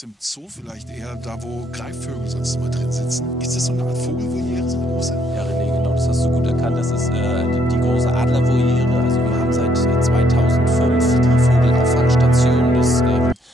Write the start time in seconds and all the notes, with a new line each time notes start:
0.41 E2 B2 G3 E5
1.00 E4
1.37 E5
3.05 B4
8.71 A4